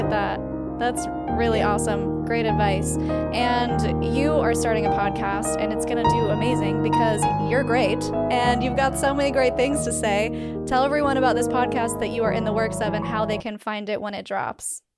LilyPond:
\new Staff \with { instrumentName = "Grand piano" } { \time 2/4 \key c \minor \tempo 4 = 100 << { <ees' c'' ees''>4. f''8 | \key ees \major g''2 | aes''4 ees''8 f''8 | g''2 |
g''4 ees''8 r8 | \key gis \minor ais''4. ais''8 | gis''4. e''8 | fis''4. e''8 |
dis''4 r4 | dis8 ais8 gis4 | fis4 e4 | } \\ { c,16 ees'16 c'16 ees'16 f'16 ees'16 f'16 ees'16 | <ees,, ees,>16 ees16 bes16 ees'16 bes'16 ees'16 bes16 ees16 | <ees,, ees,>16 ees16 c'16 ees'16 c''16 ees'16 c'16 ees16 | <ees,, ees,>16 ees16 bes16 ees'16 bes'16 ees'16 bes16 ees16 |
c,16 ees16 bes16 ees'16 bes'16 ees'16 bes16 ees16 | g,,16 dis16 ais16 dis'16 ais'16 dis'16 ais16 dis16 | gis,,16 dis16 b16 dis'16 b'16 gis'16 b16 dis16 | cis,16 e16 cis'16 e'16 cis''16 gis'16 cis'16 e16 |
<dis,, dis,>16 dis16 ais16 dis'16 ais'16 g'16 ais16 dis16 | gis,,16 dis'16 b'16 dis''16 gis''16 b''16 dis''16 b'16 | gis,,16 e'16 cis''16 e''16 gis''16 cis'''16 e''16 cis''16 | } >> }